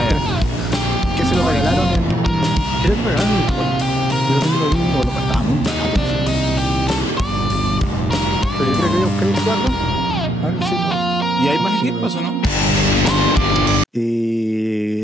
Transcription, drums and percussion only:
0.10 kick, open hi-hat
0.42 kick, open hi-hat
0.72 snare, open hi-hat
1.03 kick, open hi-hat
1.33 open hi-hat
1.64 open hi-hat
1.95 kick
2.10 mid tom
2.26 kick
2.43 snare
2.56 kick, open hi-hat, crash
2.87 kick, open hi-hat
3.17 snare, open hi-hat
3.48 kick, open hi-hat
3.80 open hi-hat
4.10 open hi-hat
4.41 snare, open hi-hat
4.72 kick, open hi-hat
5.03 kick, open hi-hat
5.34 kick, open hi-hat
5.65 snare, open hi-hat
5.95 kick, open hi-hat
6.26 open hi-hat
6.58 open hi-hat
6.89 snare, open hi-hat
7.20 kick, open hi-hat
7.50 open hi-hat
7.81 kick, open hi-hat
8.12 snare, open hi-hat
8.43 kick, open hi-hat
8.74 open hi-hat
9.05 open hi-hat
9.36 snare, open hi-hat
9.67 kick, open hi-hat
12.45 kick, crash
12.75 crash
13.06 snare, crash
13.37 kick, crash
13.67 crash

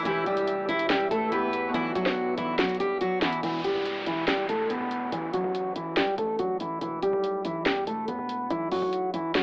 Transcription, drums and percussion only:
0.05 closed hi-hat
0.26 closed hi-hat
0.37 closed hi-hat
0.48 closed hi-hat
0.69 closed hi-hat
0.79 closed hi-hat
0.90 finger snap, snare, closed hi-hat
1.11 closed hi-hat
1.32 closed hi-hat
1.53 closed hi-hat
1.74 closed hi-hat
1.95 closed hi-hat
2.06 cross-stick, snare
2.38 closed hi-hat
2.59 finger snap, snare, closed hi-hat
2.64 closed hi-hat
2.69 closed hi-hat
2.75 closed hi-hat
2.80 closed hi-hat
3.01 closed hi-hat
3.22 finger snap, snare, closed hi-hat, open hi-hat
3.33 closed hi-hat
3.43 closed hi-hat
3.64 closed hi-hat
3.86 closed hi-hat
4.07 closed hi-hat
4.28 finger snap, snare, closed hi-hat
4.49 closed hi-hat
4.70 closed hi-hat
4.91 closed hi-hat
5.12 closed hi-hat
5.33 closed hi-hat
5.55 closed hi-hat
5.76 closed hi-hat
5.97 finger snap, snare, closed hi-hat
6.18 closed hi-hat
6.39 closed hi-hat
6.60 closed hi-hat
6.81 closed hi-hat
7.02 closed hi-hat
7.24 closed hi-hat
7.45 closed hi-hat
7.66 finger snap, snare, closed hi-hat
7.87 closed hi-hat
8.08 closed hi-hat
8.29 closed hi-hat
8.50 closed hi-hat
8.72 open hi-hat
8.93 closed hi-hat
9.14 closed hi-hat
9.35 finger snap, snare, closed hi-hat

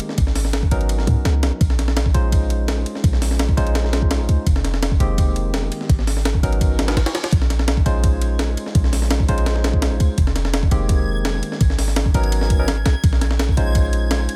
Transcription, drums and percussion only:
0.09 snare
0.18 kick, ride
0.27 snare
0.36 snare, open hi-hat
0.45 snare
0.53 snare, ride
0.63 kick
0.71 ride
0.81 ride
0.89 ride
0.99 snare
1.07 kick, ride
1.25 snare, ride
1.43 snare, ride
1.61 kick, ride
1.70 snare
1.79 snare, ride
1.88 snare
1.97 snare, ride
2.06 kick
2.14 ride
2.32 kick, ride
2.50 ride
2.68 snare, ride
2.86 ride
2.95 snare
3.04 kick, ride
3.13 snare
3.22 snare, open hi-hat
3.31 snare
3.39 snare, ride
3.49 kick
3.57 ride
3.67 ride
3.75 snare, ride
3.85 snare
3.93 snare, ride
4.02 kick
4.11 snare, ride
4.29 ride
4.47 kick, ride
4.56 snare
4.65 snare, ride
4.74 snare
4.83 snare, ride
4.92 kick
5.00 ride
5.18 kick, ride
5.36 ride
5.54 snare, ride
5.72 ride
5.81 snare
5.89 kick, ride
5.99 snare
6.07 snare, open hi-hat
6.17 snare
6.25 snare, ride
6.34 kick
6.43 ride
6.53 ride
6.61 kick, ride
6.79 snare, ride
6.88 snare, ride
6.97 snare, ride
7.06 snare, ride
7.15 snare, ride
7.24 snare, ride
7.32 kick, ride
7.42 snare
7.50 snare, ride
7.59 snare
7.68 snare, ride
7.77 kick
7.86 ride
8.04 kick, ride
8.21 ride
8.39 snare, ride
8.57 ride
8.66 snare
8.75 kick, ride
8.84 snare
8.93 snare, open hi-hat
9.02 snare
9.11 snare, ride
9.20 kick
9.28 ride
9.38 ride
9.46 snare, ride
9.56 snare
9.64 snare, ride
9.73 kick
9.82 snare, ride
10.00 ride
10.18 kick, ride
10.27 snare
10.36 snare, ride
10.45 snare
10.54 snare, ride
10.63 kick
10.71 ride
10.89 kick, ride
11.25 snare, ride
11.43 ride
11.52 snare
11.61 kick, ride
11.70 snare
11.79 snare, open hi-hat
11.88 snare
11.96 snare, ride
12.06 kick
12.14 ride
12.24 ride
12.32 ride
12.41 snare
12.50 kick, ride
12.68 snare, ride
12.86 snare, ride
13.04 kick, ride
13.13 snare
13.21 snare, ride
13.31 snare
13.39 snare, ride
13.49 kick
13.57 ride
13.75 kick, ride
13.93 ride
14.11 snare, ride
14.29 ride

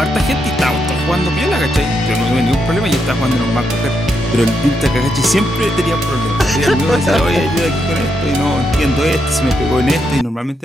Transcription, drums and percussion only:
0.20 kick
0.59 snare
1.76 kick, crash
2.15 ride
2.53 kick, ride
2.92 snare, ride
3.31 ride
3.70 ride
4.09 kick, ride
4.47 ride
4.86 kick, ride
5.24 snare, ride
5.63 ride
6.02 ride
6.41 kick, ride
6.80 ride
7.18 kick, ride
7.57 snare, ride
7.96 ride
8.35 ride
8.74 kick, ride
9.13 ride
9.51 kick, ride
9.90 snare, ride

